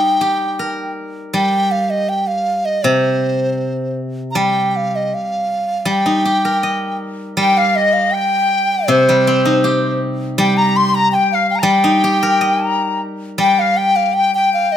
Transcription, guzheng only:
0.00 1.32 G3 medium
0.00 1.35 D#4 soft
0.21 1.73 G4 soft
0.59 2.11 A#4 soft
1.34 3.61 G3 soft
2.84 5.11 C3 medium
4.35 5.84 G3 medium
5.85 7.36 G3 soft
6.06 7.59 D#4 soft
6.25 7.78 G4 soft
6.45 7.97 A#4 soft
6.63 8.15 D#5 soft
7.37 9.07 G3 medium
8.88 11.13 C3 medium
9.09 10.37 G3 soft
9.27 10.76 C4 soft
9.45 10.95 D#4 soft
9.64 11.14 G4 soft
10.38 11.62 G3 medium
11.63 13.37 G3 medium
11.84 13.35 D#4 soft
12.04 13.55 G4 soft
12.23 13.74 A#4 soft
12.41 13.92 D#5 soft
13.38 14.76 G3 medium

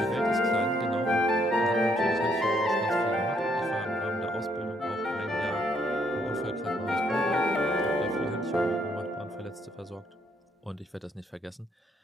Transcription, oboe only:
0.17 0.83 F5 loud
1.06 1.27 G5 loud
1.28 1.39 A5 loud
1.51 1.73 A#5 loud
1.74 1.85 G5 loud
1.98 2.19 A5 loud
2.20 2.31 A#5 loud
2.42 2.68 C6 loud
2.66 2.91 A5 loud
2.90 3.15 F5 loud
3.13 3.39 G5 medium
3.37 3.61 A5 medium
3.62 3.87 G5 medium
3.85 4.58 F5 medium
4.81 5.07 A4 loud
5.05 5.27 A#4 medium
5.27 5.51 D5 loud
5.51 5.74 A4 medium
5.75 6.41 F4 medium
6.65 6.75 A4 loud
6.88 6.98 A#4 loud
7.09 7.35 C#5 loud
7.33 7.58 A#4 loud
7.56 8.30 F4 loud
8.55 8.76 F5 medium

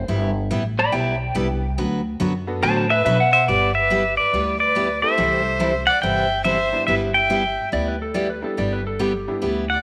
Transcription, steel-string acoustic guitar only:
0.08 0.30 G3 medium
0.08 0.30 B3 medium
0.08 0.30 E4 medium
0.08 0.30 G4 medium
0.51 0.62 G3 medium
0.51 0.62 B3 medium
0.51 0.62 E4 medium
0.51 0.62 G4 medium
0.92 1.14 G3 medium
0.92 1.14 B3 medium
0.92 1.15 E4 medium
0.92 1.15 G4 medium
1.35 1.47 G3 medium
1.35 1.47 B3 medium
1.35 1.47 E4 medium
1.35 1.47 G4 medium
1.78 2.00 D3 medium
1.78 2.00 F#3 medium
1.78 2.00 B3 medium
1.78 2.00 F#4 medium
1.78 2.00 B4 medium
2.20 2.32 D3 medium
2.20 2.32 F#3 medium
2.20 2.32 B3 medium
2.20 2.32 F#4 medium
2.20 2.32 B4 medium
2.62 2.85 D3 medium
2.62 2.85 F#3 medium
2.62 2.85 B3 medium
2.62 2.85 F#4 medium
2.62 2.85 B4 medium
3.06 3.17 D3 medium
3.06 3.17 F#3 medium
3.06 3.17 B3 medium
3.06 3.17 F#4 medium
3.06 3.18 B4 medium
3.48 3.70 G3 medium
3.48 3.70 B3 medium
3.48 3.70 E4 medium
3.48 3.70 G4 medium
3.90 4.02 G3 medium
3.90 4.02 B3 medium
3.90 4.02 E4 medium
3.90 4.02 G4 medium
4.33 4.55 G3 medium
4.33 4.55 B3 medium
4.33 4.55 E4 medium
4.33 4.56 G4 medium
4.75 4.87 G3 medium
4.75 4.87 B3 medium
4.75 4.87 E4 medium
4.75 4.87 G4 medium
5.17 5.40 C3 medium
5.17 5.40 E3 medium
5.17 5.40 G3 medium
5.17 5.40 C4 medium
5.17 5.40 E4 medium
5.17 5.40 A4 medium
5.60 5.72 C3 medium
5.60 5.72 E3 medium
5.60 5.72 G3 medium
5.60 5.72 C4 medium
5.60 5.72 E4 medium
5.60 5.72 A4 medium
6.03 6.25 C3 medium
6.03 6.25 E3 medium
6.03 6.25 G3 medium
6.03 6.25 C4 medium
6.03 6.25 E4 medium
6.03 6.25 A4 medium
6.44 6.56 C3 medium
6.44 6.57 E3 medium
6.44 6.57 G3 medium
6.44 6.57 C4 medium
6.44 6.57 E4 medium
6.44 6.57 A4 medium
6.88 7.10 G3 medium
6.88 7.10 B3 medium
6.88 7.10 E4 medium
6.88 7.10 G4 medium
7.30 7.42 G3 medium
7.30 7.42 B3 medium
7.30 7.42 E4 medium
7.30 7.42 G4 medium
7.72 7.94 G3 medium
7.72 7.94 B3 medium
7.72 7.95 E4 medium
7.72 7.95 G4 medium
8.14 8.26 G3 medium
8.14 8.27 B3 medium
8.14 8.27 E4 medium
8.14 8.27 G4 medium
8.57 8.80 G3 medium
8.57 8.80 B3 medium
8.57 8.80 E4 medium
8.57 8.80 G4 medium
8.99 9.11 G3 medium
8.99 9.12 B3 medium
8.99 9.12 E4 medium
8.99 9.12 G4 medium
9.42 9.64 G3 medium
9.42 9.64 B3 medium
9.42 9.64 E4 medium
9.42 9.64 G4 medium

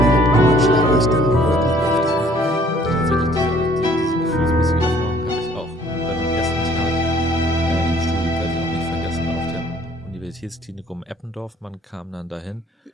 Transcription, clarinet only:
0.00 0.86 D4 medium
0.84 1.35 F#4 soft
1.34 2.34 G4 soft
2.35 2.76 G4 soft
2.75 2.85 B4 soft
2.85 3.10 A4 medium
3.11 3.21 G4 medium
3.35 3.83 F#4 medium
3.84 4.31 E4 medium
4.31 4.79 D#4 medium
4.81 5.29 F#4 medium
5.81 9.52 E4 soft

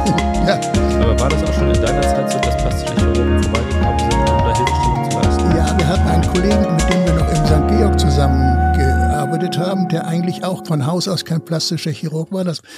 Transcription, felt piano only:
0.00 0.74 G#3 loud
0.00 0.75 C#4 loud
0.00 0.76 F4 loud
0.74 0.91 G#3 loud
0.74 0.91 C#4 medium
0.74 0.92 F4 loud
1.57 2.95 G#3 medium
1.57 2.96 C#4 medium
1.61 2.97 F4 medium
2.97 3.79 G#3 loud
2.97 3.80 C#4 loud
2.97 3.81 F4 loud
3.81 5.19 G#3 medium
3.81 5.20 C#4 medium
3.81 5.21 F5 loud
5.22 5.39 G#3 loud
5.22 5.40 C#4 medium
5.22 5.40 F4 loud
6.05 7.43 G#3 medium
6.05 7.44 C#4 medium
6.09 7.45 F#5 medium
7.44 11.16 G#3 medium
7.44 11.18 C#4 medium
7.50 11.19 F3 medium

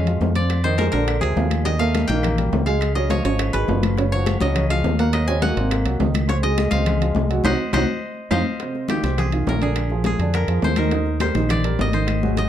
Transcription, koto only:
0.00 0.52 A4 medium
0.00 0.42 C#5 medium
0.00 0.42 D#5 medium
0.00 1.21 F5 medium
0.36 1.71 D5 medium
0.64 2.35 C5 medium
0.78 0.84 A#4 medium
0.92 2.76 A#4 medium
1.21 2.14 G#4 medium
1.65 2.95 D#5 loud
1.79 2.66 F5 loud
2.08 3.42 G5 loud
2.66 4.10 F5 medium
2.95 4.41 D#5 medium
3.10 3.25 C#5 medium
3.25 4.12 C#5 medium
3.53 5.31 B4 medium
4.12 5.78 C#5 medium
4.41 5.12 D#5 medium
4.70 5.05 F5 loud
4.99 5.42 F#5 medium
5.13 6.43 D#5 medium
5.28 6.58 G#5 loud
5.42 6.77 F#5 loud
6.29 6.35 C#5 medium
6.43 7.45 D#5 loud
6.71 7.51 F5 loud
7.44 7.73 C5 loud
7.44 7.74 D#5 medium
7.44 7.73 F#5 medium
7.73 8.31 C5 medium
7.73 8.32 D#5 loud
7.73 8.37 F#5 loud
8.31 10.03 C5 medium
8.31 9.87 D#5 medium
8.31 9.75 F5 medium
8.90 9.25 G4 medium
9.19 9.62 G#4 medium
9.49 10.34 A#4 medium
9.62 10.06 G#4 medium
10.06 12.03 G#4 medium
10.35 10.77 A#4 medium
10.64 11.21 C5 medium
10.77 12.49 A#4 medium
11.21 11.93 C5 medium
11.51 11.87 D5 medium
11.81 12.38 D#5 medium
11.94 12.49 C5 medium
12.38 12.49 D#5 medium

